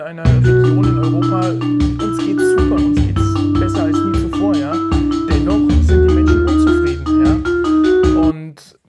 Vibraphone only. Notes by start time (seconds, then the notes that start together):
0.44 F#4
0.64 D4
0.84 E4
1.03 D4
1.22 E4
1.61 D4
1.99 E4
2.19 D4
2.38 F#4
2.58 D4
2.76 D4
3.16 E4
3.35 D4
3.55 E4
3.75 D4
3.94 E4
4.33 D4
4.72 E4
4.92 D4
5.11 E4
5.31 D4
5.50 D4
5.89 F#4
6.08 D#4
6.28 F4
6.47 D#4
6.67 F4
7.06 D#4
7.45 F4
7.64 D#4
7.84 F#4
8.03 D#4
8.23 D#4